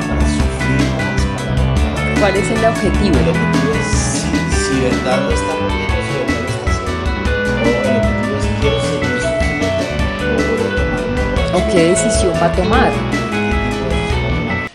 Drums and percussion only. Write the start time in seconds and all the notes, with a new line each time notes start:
0.01 closed hi-hat
0.20 kick, closed hi-hat
0.40 kick, closed hi-hat
0.59 snare, closed hi-hat
0.79 snare, closed hi-hat
0.99 snare, closed hi-hat
1.18 kick, closed hi-hat
1.38 closed hi-hat
1.57 kick, closed hi-hat
1.77 kick, closed hi-hat
1.96 closed hi-hat
2.16 snare, closed hi-hat
2.35 closed hi-hat
2.56 snare, closed hi-hat
2.75 snare, closed hi-hat
2.94 kick, closed hi-hat
3.13 kick, closed hi-hat
3.34 closed hi-hat
3.53 snare, closed hi-hat
3.73 closed hi-hat
3.93 kick, snare
4.14 snare
4.33 snare
4.52 kick, closed hi-hat
4.72 snare, closed hi-hat
4.91 snare, closed hi-hat
5.11 closed hi-hat
5.30 kick, closed hi-hat
5.50 closed hi-hat
5.69 kick, closed hi-hat
5.89 kick, closed hi-hat
6.09 snare, closed hi-hat
6.28 snare, closed hi-hat
6.47 closed hi-hat
6.67 kick, closed hi-hat
6.86 snare, closed hi-hat
7.06 kick, closed hi-hat
7.25 kick, closed hi-hat
7.45 snare, closed hi-hat
7.64 snare, closed hi-hat
7.84 closed hi-hat
8.03 kick, closed hi-hat
8.23 closed hi-hat
8.42 kick, closed hi-hat
8.62 kick, closed hi-hat
8.82 snare
9.02 snare
9.40 kick, snare
9.61 snare
9.80 snare
9.99 kick, closed hi-hat, crash
10.19 closed hi-hat
10.38 snare, closed hi-hat
10.57 snare, closed hi-hat
10.77 kick, closed hi-hat
10.97 closed hi-hat
11.17 kick, snare, closed hi-hat
11.36 kick, closed hi-hat
11.57 closed hi-hat
11.76 snare, closed hi-hat
11.96 snare, closed hi-hat
12.15 kick, snare, closed hi-hat
12.34 snare, closed hi-hat
12.54 kick, closed hi-hat
12.73 kick, closed hi-hat
12.93 closed hi-hat
13.12 snare, closed hi-hat
13.32 snare, closed hi-hat
13.51 kick, closed hi-hat
13.71 snare, closed hi-hat
13.90 kick, closed hi-hat
14.10 kick, closed hi-hat
14.30 kick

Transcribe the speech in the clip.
¿Para sufrir más? ¿Para, para ver, ¿Cuál es el objetivo? El objetivo es si, si verdad lo está poniendo, si verdad lo está haciendo, o el objetivo es quiero seguir sufriendo o voy a tomar una reacción. ¿O qué decisión va a tomar? Qué, tipo de decisión va a tomar?